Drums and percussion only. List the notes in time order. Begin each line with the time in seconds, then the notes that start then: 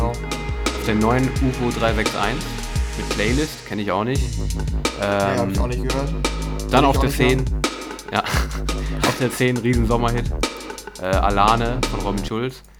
0.14 open hi-hat
0.24 cross-stick
0.32 snare, closed hi-hat
0.49 kick
0.66 snare, closed hi-hat
0.84 closed hi-hat
1.01 closed hi-hat
1.11 cross-stick, open hi-hat
1.19 closed hi-hat
1.23 closed hi-hat
1.36 kick, closed hi-hat
1.54 open hi-hat
1.63 cross-stick
1.71 closed hi-hat
1.80 open hi-hat
1.88 kick, open hi-hat
2.06 snare, closed hi-hat
2.23 cross-stick, closed hi-hat
2.41 closed hi-hat
2.58 cross-stick, closed hi-hat
2.63 closed hi-hat
2.76 kick, closed hi-hat
2.93 open hi-hat
3.02 cross-stick
3.11 snare, closed hi-hat
3.28 kick, open hi-hat
4.15 kick, closed hi-hat, crash
4.33 open hi-hat
4.50 closed hi-hat
4.59 cross-stick, open hi-hat
4.68 kick, open hi-hat
4.85 snare, closed hi-hat
5.02 closed hi-hat
5.12 cross-stick, open hi-hat
5.20 closed hi-hat
5.29 cross-stick
5.38 closed hi-hat
5.55 kick, closed hi-hat
5.72 open hi-hat
5.90 snare, closed hi-hat
5.99 open hi-hat
6.07 open hi-hat
6.25 cross-stick, snare, closed hi-hat
6.42 closed hi-hat
6.59 closed hi-hat
6.69 open hi-hat
6.77 cross-stick, closed hi-hat
6.94 kick, closed hi-hat
7.12 open hi-hat
7.29 closed hi-hat
7.39 cross-stick, open hi-hat
7.47 kick, open hi-hat
7.64 snare, closed hi-hat
7.81 closed hi-hat
7.91 cross-stick, open hi-hat
7.99 closed hi-hat
8.08 cross-stick
8.16 closed hi-hat
8.34 kick, closed hi-hat
8.51 open hi-hat
8.69 snare, closed hi-hat
8.78 open hi-hat
8.86 open hi-hat
9.04 cross-stick, snare, closed hi-hat
9.21 closed hi-hat
9.38 closed hi-hat
9.48 open hi-hat
9.56 cross-stick, closed hi-hat
9.73 kick, closed hi-hat
9.91 open hi-hat
10.08 closed hi-hat
10.18 cross-stick, open hi-hat
10.26 kick, open hi-hat
10.43 snare, closed hi-hat
10.60 closed hi-hat
10.70 cross-stick, open hi-hat
10.78 closed hi-hat
10.87 cross-stick
10.95 closed hi-hat
11.13 kick, closed hi-hat
11.30 open hi-hat
11.48 snare, closed hi-hat
11.57 open hi-hat
11.65 open hi-hat
11.83 cross-stick, snare, closed hi-hat
12.00 closed hi-hat
12.18 closed hi-hat